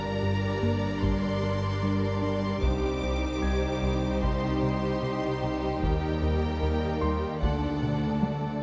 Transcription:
Already playing: G1 G2 G3 D4 G4 A#4 D5 A#5
0.23 G2 G4
0.63 G2 A#3
1.02 G2 G3 C6, taiko
1.44 G3
1.83 G3 D4
2.22 G3 D4 C6
2.62 C2 C3 D#4 G4 C5 D6, taiko
3.03 C2 C4
3.42 C2 C4 G#6
3.83 C2 D#3
4.22 C2 C3 C6, taiko
4.63 C3
5.03 C3 G3
5.43 C3 G3
5.83 D#2 D#3 G3 A#3 G4 A#4 G5, taiko
6.23 D#2 D#4
6.63 D#2 D#4
7.01 D#2 G3 C6
7.43 D2 D3 A3 D4 A4 D5 F#5, taiko
7.83 D3, taiko mid
8.21 D3 A3 A5, taiko high

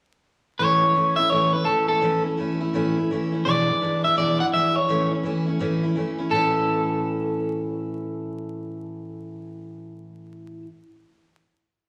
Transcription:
0.59 A2 E3 A3 C#4 E4 C#5
0.81 A3 C#4 E4
0.94 E3 A3 C#4 E4
1.16 A3 C#4 E4 E5
1.30 A2 E3 A3 C#4 E4 C#5
1.53 A3 C#4 E4 B4
1.65 E3 A3 C#4 E4 A4
1.88 A3 C#4 E4 A4
2.01 A2 E3 A3 C#4 E4
2.24 A3 C#4 E4
2.37 E3 A3 C#4 E4
2.60 A3 C#4 E4
2.73 A2 E3 A3 C#4 E4
2.97 A3 C#4 E4
3.11 E3 A3 C#4 E4
3.32 A3 C#4 E4
3.45 E2 B2 E3 G#3 D4 E4 D5
3.68 E3 G#3 D4 E4
3.81 E3 G#3 D4 E4
4.04 E3 G#3 D4 E4 E5
4.16 E2 B2 E3 G#3 D4 E4 D5
4.40 E3 G#3 D4 E4 F#5
4.53 E3 G#3 D4 E4 E5
4.75 E3 G#3 D4 E4 C#5
4.88 A2 E3 A3 C#4 E4
5.11 A3 C#4 E4
5.23 E3 A3 C#4 E4
5.46 A3 C#4 E4
5.59 A2 E3 A3 C#4 E4
5.83 A3 C#4 E4
5.95 E3 A3 C#4 E4
6.18 A3 C#4 E4
6.30 A2 E3 A3 A4
6.35 C#4 E4

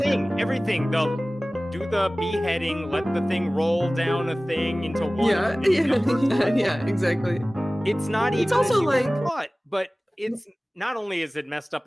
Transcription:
0.04 G2 G3 A#3 D4 F4
0.30 A#3 D4 F4
0.42 A2
0.66 A#2
0.78 C3 G#3 D#4 E4
1.05 B4
1.19 C5
1.42 C#5
1.53 F2 C5
1.81 C#5
1.94 A#4
2.18 A4
2.33 G#4
2.56 C4
2.69 D#4
2.92 F2 G4
3.04 G2 G3 A#3 C#4 F4
3.31 A#3 C#4
3.80 C3 E3 C#4 C5
4.07 G#4
4.19 G4
4.56 F2 G#3 C4 F4
4.94 G#3 C5
5.19 G#4
5.30 F2 G4
5.56 C4
5.68 G2
5.93 G#2
6.05 A#2 C#4 F4 C5
6.32 G#4
6.43 C3 D#5
6.68 A#2
6.80 A2 C#4 E4
7.07 G4
7.18 B2
7.43 A2
7.55 G#2 D#3 C4 D#4 A#4
7.81 A#4
7.93 D#3 C4
8.20 G#4
8.30 D#3 G4
8.56 G#4
8.68 C3 A#4
8.93 C#3 C5
9.05 D3 G#3 C4 D5
9.21 A#4

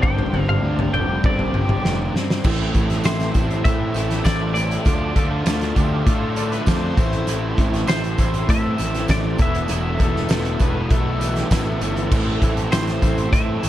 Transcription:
Already playing: G2 C3 D3 G3 C4 D4 G4
0.03 G1 G2 G5, kick, floor tom
0.19 floor tom
0.33 G1 C4, floor tom
0.49 F5, mid tom
0.63 D2 G2 D3 G3 C4 D4 G4
0.79 floor tom
0.93 F1 G3 G5, floor tom
1.24 G1 C4 D5, kick, floor tom
1.39 floor tom
1.53 G1 G4, floor tom
1.69 floor tom, mid tom
1.84 F1 D4, snare
2.14 G2 C4, snare
2.30 snare
2.44 A1 A2 E3 A3 C4 E4 A4 C5 A5, kick, crash, tambourine
2.74 A1 A2 E3 A3 C4 E4, kick, closed hi-hat, tambourine
2.90 snare, closed hi-hat
3.04 A1 A2 E3 A3 E4 C5, snare, closed hi-hat, tambourine
3.08 C4
3.20 snare, closed hi-hat
3.34 A1 A2 E3 A3 C4 E4, kick, closed hi-hat, tambourine
3.50 closed hi-hat
3.64 A2 E3 A3 C4 E4 E5, kick, closed hi-hat
3.94 A1 A2 E3 A3 C4 E4, closed hi-hat, tambourine
4.10 snare, closed hi-hat
4.25 A1 A2 E3 A3 C4 E4 D5, kick, snare, closed hi-hat, tambourine
4.54 A2 E3 A3 C4 D5, closed hi-hat, tambourine
4.58 E4
4.71 closed hi-hat
4.84 D2 D3 A3 D4 F4 A4 D5, kick, closed hi-hat, tambourine
4.88 F4
5.16 D2 D3 A3 D4 F4 A4, kick, closed hi-hat, tambourine
5.31 F4
5.46 D2 D3 A3 D4 F4, snare, closed hi-hat, tambourine
5.61 snare, closed hi-hat
5.76 D2 D3 A3 D4 F4 G4, kick, closed hi-hat, tambourine
6.06 A2 D3 A3 D4 F4 A4, kick, closed hi-hat
6.36 D3 A3 D4 F4, closed hi-hat, tambourine
6.51 B4, closed hi-hat
6.66 F2 D3 A3 D4 F4 C5, kick, snare, closed hi-hat, tambourine
6.97 A1 A2 E3 A3 C4 E4 C5, kick, closed hi-hat, tambourine
7.13 closed hi-hat
7.27 A1 A2 E3 A3 C4 E4, closed hi-hat, tambourine
7.57 A1 A2 E3 A3 C4 E4, kick, closed hi-hat, tambourine
7.74 snare, closed hi-hat
7.87 A1 A2 E3 A3 C4 E4 C5, snare, closed hi-hat, tambourine
8.04 closed hi-hat
8.18 A1 A2 E3 A3 C4 E4, kick, closed hi-hat, tambourine
8.34 closed hi-hat
8.49 A2 E3 A3 C4 E4 E5, kick, closed hi-hat
8.78 A1 A2 E3 A3 C4 E4, closed hi-hat, tambourine
8.94 snare, closed hi-hat
9.08 A1 A2 E3 A3 C4 E4 D5, kick, snare, closed hi-hat, tambourine
9.38 E1 E2 B2 E3 A3 B3 E4 B4 E5, kick, closed hi-hat, tambourine
9.43 E4
9.55 closed hi-hat
9.68 E1 E2 B2 E3 A3, closed hi-hat, tambourine
9.72 B3 E4
9.99 E1 E2 B2 E3 A3 B3 E4 A4, kick, closed hi-hat, tambourine
10.16 snare
10.29 E1 E2 B2 E3 A3 B3 E4, snare, closed hi-hat, tambourine
10.45 closed hi-hat
10.59 E1 E2 B2 E3 A3 B3 E4 B4, kick, closed hi-hat, tambourine
10.90 B1 E2 B2 E3 A3 B3 E4 A4, kick, closed hi-hat, tambourine
11.20 E2 B2 E3 A3 B3 E4, closed hi-hat, tambourine
11.36 G4, snare, closed hi-hat
11.50 A1 E2 B2 E3 A3 B3 E4 A4, kick, snare, closed hi-hat, tambourine
11.80 G1 E2 B2 E3 A3 B3 E4, closed hi-hat, tambourine
11.96 closed hi-hat
12.11 A1 A2 E3 A3 C4 E4 C5, kick, crash, tambourine
12.41 A1 A2 E3 A3 C4 E4, kick, closed hi-hat, tambourine
12.57 closed hi-hat
12.70 A1 A2 E3 A3 C4 E4 C5, snare, closed hi-hat, tambourine
12.87 snare, closed hi-hat
13.01 A1 A2 E3 A3 C4 E4, kick, closed hi-hat, tambourine
13.18 closed hi-hat
13.32 A2 E3 A3 C4 E4 E5, kick, closed hi-hat
13.62 A1 A2 E3 A3 C4 E4, closed hi-hat, tambourine

